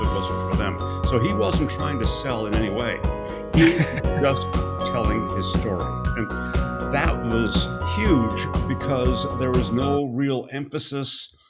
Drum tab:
CC |x-------|--------|--------|--------|
HH |-xxxxxxx|xxxxxxxx|xxxxxxxx|xxxxxxxx|
CP |--x---x-|--x---x-|--x---x-|--x---x-|
SD |--o---o-|--o---o-|--o---o-|--o---o-|
BD |o-o-o-o-|o-o-o-o-|o-o-o-o-|o-o-o-o-|

CC |--------|
HH |xxxxxxxx|
CP |--x---x-|
SD |--o---o-|
BD |o-o-o-o-|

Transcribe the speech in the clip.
It was for them, so he wasn't trying to sell in any way. He was just telling his story, and that was huge because there was no real emphasis